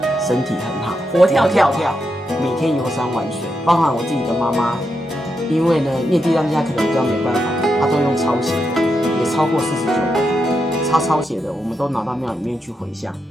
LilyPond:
<<
  \new Staff \with { instrumentName = "Upright piano" } { \time 4/4 \key e \lydian \tempo 4 = 107 dis''2 cis''4. r8 | r1 | r1 | <gis e'>4 <b fis'>8 <b gis'>2 <gis e'>8~ |
<gis e'>4. <ais fis'>8 <b gis'>4. r8 | }
  \new Staff \with { instrumentName = "Steel-string acoustic guitar" } { \time 4/4 \key e \lydian <fis, cis fis cis' fis' gis'>8 <fis cis' fis' gis'>8 <fis, cis fis cis' fis' gis'>8 <fis cis' fis' gis'>8 <fis cis' fis' gis'>8 <fis cis' fis' gis'>8 <fis, cis fis cis' fis' gis'>8 <fis cis' fis' gis'>8 | <e b e' gis'>8 <b e' gis'>8 <e b e' gis'>8 <b e' gis'>8 <e b e' gis'>8 <b e' gis'>8 <e b e' gis'>8 <b e' gis'>8 | <fis, cis fis ais cis' ais'>8 <fis ais cis' ais'>8 <fis, cis fis ais cis' ais'>8 <fis ais cis' ais'>8 <fis ais cis' ais'>8 <fis ais cis' ais'>8 <fis, cis fis ais cis' ais'>8 <fis ais cis' ais'>8 | <e b e' gis'>8 <b e' gis'>8 <e b e' gis'>8 <b e' gis'>8 <e b e' gis'>8 <b e' gis'>8 <e b e' gis'>8 <b e' gis'>8 |
<e b e' gis'>8 <b e' gis'>8 <e b e' gis'>8 <b e' gis'>8 <e b e' gis'>8 <b e' gis'>8 <e b e' gis'>8 <b e' gis'>8 | }
>>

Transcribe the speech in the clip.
身体很好，活跳跳啊跳，每天游山玩水。包含我自己的妈妈，因为呢念地藏经她可能比较没办法，她都用抄写的，也超过四十九本了。抄抄写的，我们都拿到庙里面去回向